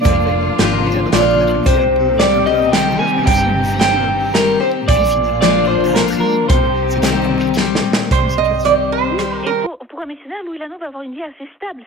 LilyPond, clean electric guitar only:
\new Staff \with { instrumentName = "Clean electric guitar" } { \time 3/4 \key c \minor \tempo 4 = 112 d''4. r4. | c''4 d''8 ees''8 g''8 aes''8 | g''4 g''4 bes'8 c''8 | d''4 d''8 c''8 bes'8 bes'8 |
c''2 r4 | r2. | }